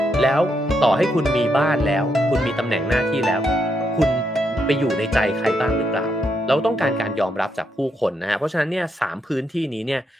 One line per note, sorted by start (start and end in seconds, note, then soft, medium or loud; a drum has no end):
0.00 0.11 B2 medium
0.00 0.10 E3 medium
0.00 0.11 G#3 medium
0.00 0.11 E4 medium
0.00 0.11 G#4 medium
0.00 0.11 B4 medium
0.00 0.12 E5 medium
0.14 2.36 D3 medium
0.14 1.24 D4 medium
0.14 0.70 D5 medium
0.14 kick medium
0.49 1.59 A4 medium
0.68 2.91 A3 medium
0.68 1.05 C#5 medium
0.68 kick medium
1.03 2.34 F#4 medium
1.03 1.09 B4 medium
1.24 1.78 A2 medium
1.24 2.33 D4 medium
1.24 2.14 D5 medium
1.24 kick medium
1.59 3.80 A4 medium
1.79 2.14 C#3 medium
1.79 kick medium
2.14 2.36 B2 medium
2.14 2.37 E5 medium
2.35 4.56 A2 medium
2.35 3.47 C#4 medium
2.35 2.93 C#5 medium
2.35 kick medium
2.70 3.26 E4 medium
2.91 4.00 A3 medium
2.91 3.27 B4 medium
2.91 kick medium
3.23 4.01 E4 medium
3.23 3.29 A5 medium
3.44 5.68 E3 medium
3.44 4.57 C#4 medium
3.44 4.01 F#5 medium
3.44 kick medium
3.80 6.83 C#5 medium
4.01 5.11 A3 medium
4.01 4.90 E4 medium
4.01 4.34 E5 medium
4.01 kick medium
4.35 4.87 E5 medium
4.57 6.79 A2 medium
4.57 5.68 C#4 medium
4.57 kick medium
4.90 5.46 E4 medium
4.90 5.12 C#5 medium
5.12 6.22 A3 medium
5.12 5.46 B4 medium
5.12 kick medium
5.46 6.02 E4 medium
5.46 6.20 A4 medium
5.68 6.77 E3 medium
5.68 6.78 C#4 medium
5.68 kick medium
6.03 6.22 E4 medium
6.23 6.76 A3 medium
6.23 6.81 E4 medium
6.23 kick medium
6.80 7.10 A2 medium
6.80 7.10 A3 medium
6.80 7.11 C#4 medium
6.80 7.11 E4 medium
6.80 7.12 C#5 medium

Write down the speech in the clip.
แล้วต่อให้คุณมีบ้านแล้ว คุณมีตำแหน่งหน้าที่แล้วคุณไปอยู่ในใจใครบ้างหรือเปล่าเราต้องการการยอมรับจากผู้คนนะฮะเพราะฉะนั้นเนี่ยสามพื้นที่นี้เนี่ย